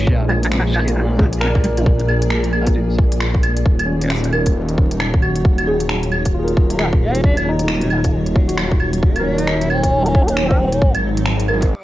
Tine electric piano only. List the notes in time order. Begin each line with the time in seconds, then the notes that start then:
Already playing: C#5
1.40 A#4
1.46 D5
3.86 C#4
5.22 F#4
6.34 F4
6.39 G#4
6.44 A#4
7.49 D#4
8.48 F#4
9.19 A#4
9.24 C#5